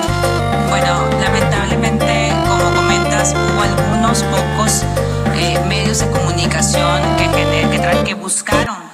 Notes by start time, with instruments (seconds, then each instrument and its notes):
Already playing: grand piano F3 F4 F5
0.08 fingered electric bass G1, tenor saxophone F4, cowbell, maracas
0.22 grand piano A#3 A#4 D5, cowbell, high conga, low agogo, maracas
0.38 grand piano A#3 A#4 D5, tenor saxophone A#3, high conga, maracas
0.52 fingered electric bass D2, cowbell, high conga, low timbale, low agogo, maracas
0.67 grand piano F3 F4 F5, tenor saxophone C4, high conga, maracas
0.81 cowbell, high conga, low agogo, maracas
0.96 grand piano A3 A4 C5, tenor saxophone C4, high conga, low agogo, maracas
1.11 cowbell, high conga, low timbale, maracas
1.25 fingered electric bass G1, baritone saxophone A3, grand piano A#3 A#4 D5, cowbell, high conga, low agogo, maracas
1.32 baritone saxophone A3
1.41 baritone saxophone A#3, cowbell, high conga, low conga, low agogo, maracas
1.54 fingered electric bass C2, grand piano F3 F4 F5, baritone saxophone G3, high conga, maracas
1.70 fingered electric bass D2, baritone saxophone F3, grand piano A#3 A#4 D5, cowbell, high conga, low timbale, low agogo, maracas
1.85 high conga, low agogo, maracas
1.99 grand piano F3 F4 F5, tenor saxophone D4, cowbell, high conga, low agogo, maracas
2.15 low agogo, maracas
2.30 grand piano F3 F4 F5, tenor saxophone E4, cowbell, high conga, low timbale, low agogo, maracas
2.44 fingered electric bass G1, tenor saxophone F4, cowbell, maracas
2.59 grand piano A#3 A#4 D5, cowbell, high conga, low agogo, maracas
2.74 grand piano A#3 A#4 D5, tenor saxophone F4, high conga, maracas
2.89 fingered electric bass D2, cowbell, high conga, low timbale, low agogo, maracas
3.03 grand piano F3 F4 F5, tenor saxophone D4, high conga, maracas
3.19 cowbell, high conga, low agogo, maracas
3.34 grand piano A3 A4 C5, tenor saxophone F4, high conga, low agogo, maracas
3.48 cowbell, high conga, low timbale, maracas
3.63 fingered electric bass G1, baritone saxophone F3, grand piano A#3 A#4 D5, cowbell, high conga, low agogo, maracas
3.78 baritone saxophone A3, cowbell, high conga, low conga, low agogo, maracas
3.92 fingered electric bass C2, grand piano F3 F4 F5, high conga, maracas
4.07 fingered electric bass D2, baritone saxophone G3, grand piano A#3 A#4 D5, cowbell, high conga, low timbale, low agogo, maracas
4.22 high conga, low agogo, maracas
4.37 grand piano F3 F4 F5, baritone saxophone A3, cowbell, high conga, low agogo, maracas
4.52 high conga, low agogo, maracas
4.66 grand piano F3 F4 F5, cowbell, high conga, low timbale, low agogo, maracas
4.82 fingered electric bass G1, cowbell, maracas
4.96 grand piano A#3 A#4 D5, cowbell, high conga, low agogo, maracas
5.11 grand piano A#3 A#4 D5, high conga, maracas
5.26 fingered electric bass D2, cowbell, high conga, low timbale, low agogo, maracas
5.41 grand piano F3 F4 F5, high conga, maracas
5.55 cowbell, high conga, low agogo, maracas
5.70 grand piano A3 A4 C5, high conga, low agogo, maracas
5.85 cowbell, high conga, low timbale, maracas
5.99 fingered electric bass G1, grand piano A#3 A#4 D5, cowbell, high conga, low agogo, maracas
6.15 cowbell, high conga, low conga, low agogo, maracas
6.29 grand piano F3 F4 F5, high conga, maracas
6.44 fingered electric bass D2, grand piano A#3 A#4 D5, cowbell, high conga, low timbale, low agogo, maracas
6.58 high conga, low agogo, maracas
6.73 grand piano F3 F4 F5, tenor saxophone D4, cowbell, low agogo, maracas
6.89 high conga, low agogo, maracas
7.03 grand piano F3 F4 F5, tenor saxophone E4, cowbell, high conga, low timbale, low agogo, maracas
7.18 fingered electric bass G1, cowbell, maracas
7.33 grand piano A#3 A#4 D5, tenor saxophone D4, cowbell, high conga, low agogo, maracas
7.48 grand piano A#3 A#4 D5, high conga, maracas
7.63 fingered electric bass D2, cowbell, high conga, low timbale, low agogo, maracas
7.77 grand piano F3 F4 F5, tenor saxophone C4, high conga, maracas
7.92 fingered electric bass D2, tenor saxophone D4, grand piano A4 C5 D5, cowbell, high conga, high timbale, maracas
8.52 fingered electric bass G1, tenor saxophone D4, grand piano F4 G4 A#4, cowbell, high conga, high timbale, maracas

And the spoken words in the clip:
Bueno, lamentablemente, como comentas, hubo algunos pocos eh, medios de comunicación que, que buscaron